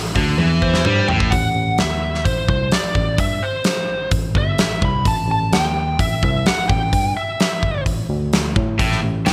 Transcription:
Already playing: A1
0.15 D2 D3, kick
0.38 E2 E3, high tom
0.62 C5, kick
0.74 snare
0.85 G2 G3, mid tom
1.08 A1 A2 G5, floor tom
1.20 kick
1.31 A1 F#5, kick, open hi-hat
1.56 A1
1.78 D#2 E5, snare, open hi-hat
2.14 snare
2.25 A1 C5, kick, open hi-hat
2.48 C2 C5, kick
2.72 A1 D5, snare, open hi-hat
2.95 A1, kick
3.18 G2 E5, kick, open hi-hat
3.43 C5
3.64 snare, open hi-hat
3.89 A1
4.11 A1, kick, open hi-hat
4.35 G1 E5, kick
4.58 A1, snare, open hi-hat
4.82 C2 B5, kick
5.05 A1 A5, kick, open hi-hat
5.29 A1 A5
5.52 D#2 G5, snare, open hi-hat
5.99 A1 E5, kick, open hi-hat
6.23 C2 E5, kick
6.46 A1 F#5, snare, open hi-hat
6.69 A1 G5, kick
6.93 G2, kick, open hi-hat
7.17 E5
7.40 snare, open hi-hat
7.63 G1, kick
7.86 A1, kick, open hi-hat
8.09 D2
8.33 snare, open hi-hat
8.56 A2, kick
8.79 A1 A2, kick, open hi-hat
8.91 snare
9.02 A1 A2
9.26 D#2 D#3 G5, snare, open hi-hat

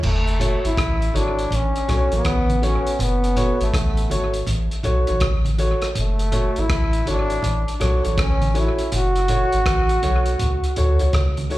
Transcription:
0.03 F#1 A3, crash, low conga
0.27 closed hi-hat
0.39 F#4 A4 C#5, closed hi-hat, low conga
0.64 G#1 E4, closed hi-hat
0.77 A1, kick, cross-stick, closed hi-hat, high conga
1.02 closed hi-hat
1.14 G#1 D4 F#4 A4 C#5, closed hi-hat, high conga
1.39 closed hi-hat
1.51 A1, closed hi-hat, low conga
1.55 C#4
1.76 closed hi-hat
1.88 B1 F#4 A4 C#5, cross-stick, closed hi-hat, low conga
2.11 A1 F#4 A4 C#5, closed hi-hat
2.16 B3
2.25 A1, kick, cross-stick, closed hi-hat, high conga
2.49 closed hi-hat, high conga
2.62 F#4 A4 C#5, closed hi-hat
2.66 C#4
2.87 closed hi-hat
2.99 F#1 B3, closed hi-hat, low conga
3.24 closed hi-hat
3.36 F#4 A4 C#5, closed hi-hat, low conga
3.61 G#1 A3, closed hi-hat
3.74 A1, kick, cross-stick, closed hi-hat, high conga
3.97 closed hi-hat
4.10 G#1 F#4 A4 C#5, closed hi-hat, high conga
4.34 closed hi-hat
4.47 A1, closed hi-hat, low conga
4.71 closed hi-hat
4.83 B1 F#4 A4 C#5, closed hi-hat, low conga
5.07 A1 F#4 A4 C#5, closed hi-hat
5.20 A1, kick, cross-stick, closed hi-hat, high conga
5.45 closed hi-hat, high conga
5.58 F#4 A4 C#5, closed hi-hat
5.82 cross-stick, closed hi-hat
5.95 F#1 A3, closed hi-hat, low conga
6.19 closed hi-hat
6.32 F#4 A4 C#5, closed hi-hat, low conga
6.56 G#1 E4, closed hi-hat
6.69 A1, kick, cross-stick, closed hi-hat, high conga
6.93 closed hi-hat
7.05 G#1 F#4 A4 C#5, closed hi-hat, high conga
7.10 D4
7.30 closed hi-hat
7.42 A1, closed hi-hat, low conga
7.68 closed hi-hat
7.80 B1 F#4 A4 C#5, cross-stick, closed hi-hat, low conga
8.04 A1 F#4 A4 C#5, closed hi-hat
8.17 A1 C#4, kick, cross-stick, closed hi-hat, high conga
8.41 closed hi-hat, high conga
8.54 F#4 A4 C#5, closed hi-hat
8.59 E4
8.78 closed hi-hat
8.92 F#1 F#4, closed hi-hat, low conga
9.16 closed hi-hat
9.28 F#4 A4 C#5, closed hi-hat, low conga
9.52 G#1, closed hi-hat
9.66 A1, kick, cross-stick, closed hi-hat, high conga
9.89 closed hi-hat
10.02 B1 F#4 A4 C#5, closed hi-hat, high conga
10.26 closed hi-hat
10.39 C#2, closed hi-hat, low conga
10.64 closed hi-hat
10.76 D2 F#4 A4 C#5, closed hi-hat, low conga
10.99 C#2 F#4 A4 C#5, closed hi-hat
11.13 C#2, kick, cross-stick, closed hi-hat, high conga
11.37 closed hi-hat, high conga
11.50 F#4 A4 C#5, open hi-hat

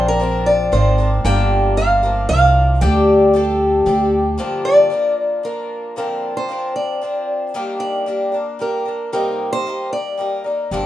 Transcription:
Already playing: A#1 A#2 D3 F3 C4 D4 A#4
0.08 A#4
0.20 F3 C4 D4 A#4
0.46 D5
0.72 G#1 F3 C4 D4 A#4 C5
0.98 F3 C4 D4 A#4
1.25 G1 G2 D3 F3 A#3 D4 A#4 G5
1.77 F3 A#3 D4 A#4 F5
2.03 F3 A#3 D4 A#4
2.29 C2 F3 A#3 D4 A#4 F5
2.81 D2 D3 G3 D4 G4 A4 G5
3.34 G3 D4 G4 A4
3.86 D2 G3 D4 G4 A4
4.38 G2 D3 F3 A#3 D4 A#4
4.65 D5
4.90 F3 A#3 D4 A#4
5.43 F3 A#3 D4 A#4
5.96 A#2 D3 F3 C4 D4 A#4
6.37 C5
6.49 F3 C4 D4 A#4
6.76 D5
7.02 F3 C4 D4 A#4
7.54 D#3 G3 A#3 D4 A#4
7.80 D5
8.06 G3 A#3 D4 A#4
8.32 A#3 D4 A#4
8.59 G3 A#3 D4 A#4
8.85 A#3 D4 A#4
9.13 C3 G3 A#3 D#4 A#4
9.53 C5
9.66 G3 A#3 D#4 A#4
9.93 D5
10.18 G3 A#3 D#4 A#4
10.44 A#3 D#4 A#4
10.71 G1 G2 D3 F3 A#3 D4 A#4

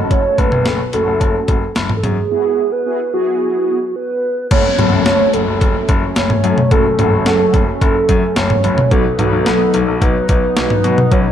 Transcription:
Already playing: F#1 A3 C#4 F#4 A4 D#5
0.11 C#5, kick, closed hi-hat
0.38 F#1 B4, kick, closed hi-hat
0.52 F#1, mid tom
0.66 F#1 A3 C#4 F#4 A4, snare, closed hi-hat
0.93 F#1 A3 C#4 F#4 A4, closed hi-hat
1.07 F#1
1.21 F#1, kick, closed hi-hat
1.48 F#1, kick, closed hi-hat
1.76 F#1, snare, closed hi-hat
1.90 mid tom
1.96 A4
2.03 F#2 G#4, closed hi-hat, mid tom
2.31 B3 E4 F#4 G#4
2.72 B4
2.86 B3 E4 F#4 G#4
3.13 B3 E4 F#4 G#4
3.96 B4
4.51 F#1 F#3 A3 C#4 F#4 A4 C#5, kick, closed hi-hat, crash, downlifter
4.78 F#1 F#3 A3 C#4 F#4 A4, closed hi-hat, mid tom
4.92 F#1
5.06 F#1 C#5, snare, closed hi-hat
5.33 F#1 A4, closed hi-hat
5.48 F#1
5.61 F#1, kick, closed hi-hat
5.89 F#1, kick, closed hi-hat
6.16 F#1 C#5, snare, closed hi-hat
6.30 mid tom
6.44 F#2 F#3 A3 C#4 F#4 A4, closed hi-hat
6.58 mid tom
6.71 F#1 F#3 A3 C#4 F#4 A4, kick, closed hi-hat
6.99 F#1 F#3 A3 C#4 F#4 A4, closed hi-hat, mid tom
7.13 F#1
7.26 F#1 A4, snare, closed hi-hat
7.54 F#1, kick, closed hi-hat
7.81 F#1 A4, kick, closed hi-hat
8.09 F#2, kick, closed hi-hat
8.36 F#1 C#5, snare, closed hi-hat
8.50 mid tom
8.64 F#1 F#3 A3 C#4 F#4 B4, closed hi-hat
8.78 mid tom
8.91 B1 F#3 B3 D#4 F#4 A4 B4, kick, closed hi-hat
9.19 B1 F#3 B3 D#4 F#4 B4, closed hi-hat, mid tom
9.33 B1
9.46 B1 A4, snare, closed hi-hat
9.74 B1, closed hi-hat
9.88 B1
10.02 B1 B4, kick, closed hi-hat
10.29 B1 B4, kick, closed hi-hat
10.57 B1, snare, closed hi-hat
10.70 mid tom
10.84 B2 F#3 B3 D#4 F#4 B4, closed hi-hat
10.98 mid tom
11.12 B1 F#3 B3 D#4 F#4 B4 C#5, kick, closed hi-hat

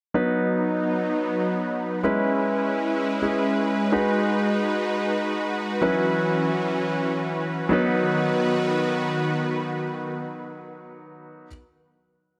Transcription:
0.14 F#3 B3 D#4 B4
2.03 G#3 C#4 E4 B4
3.22 G#3 C#4 E4 G#4
3.92 G#3 D#4 F#4 B4
5.81 E3 F#3 C#4 E4 B4
7.69 D#3 F#3 B3 D#4 F#4 B4

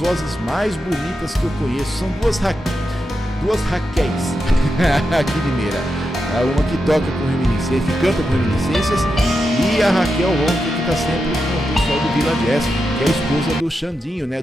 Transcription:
Already playing: D#2 D#3 G3 A#3 G4 D#5
0.04 A#1 D#4, snare, ride
0.47 D#1 A#3 D#5, ride
0.91 D#1 D#4 F5, ride
1.35 G#1 G#2 G#3 B3 D#4 F4 D#5, kick, ride
1.79 G#1 D#3, ride
2.22 G#1 G#3, kick, ride
2.66 G#1 D#4 B4, snare, ride
3.09 G#1 B3 A#4, ride
3.53 G#1 D#4 A#4, ride
3.96 F1 F2 C3 F3 C4 G#4 F5, kick, ride
4.40 F1 F2 C3 F3, ride
4.84 F1 F2 C3 F3 G#3 D#5, kick, ride
5.27 C2 F2 C3 F3 D#4, snare, ride
5.70 F1 F2 C3 F3 C4 D#5, ride
6.14 F1 F2 C3 F3 D#4 F5, ride
6.57 F1 F2 C3 F3 D#5, kick
7.01 F1 F2 C3 F3
7.44 F1 F2 C3 F3 G#3, kick
7.88 F1 F2 C3 F3 D#4 C5, snare
8.10 snare
8.31 F1 F2 C3 F3 C4 A#4, high tom
8.53 mid tom
8.74 D2 F2 C3 F3 D#4 A#4 D5, mid tom
8.97 floor tom
9.17 D#1 D#2 A#2 D#3 A#3 D#4 F4 A#4 D#5 F5, kick, crash
9.61 D#1 D#3 A#3 D#4, ride
9.74 D5
10.04 A#1 A#2 D#3 A#3 D#4 D#5, ride
10.47 D#2 A#2 D#3 A#3 D#4 F5, snare, ride
10.90 D#1 A#2 D#3 A#3 D#5, ride
10.94 D#4
11.33 C2 D#3 A#3 D#4 F5, ride
11.77 D2 A#2 F3 A#3 C4 F4 C5 D5 F5 A#5, kick, ride
12.20 D2 A#3 C4 F4, ride
12.62 G#1 F3 A#3 C4 F4, ride
13.06 D2 A#2 F3 A#3 C4 F4 C5, snare, ride
13.49 D2 F3 A#3 C4 F4 A#4, ride

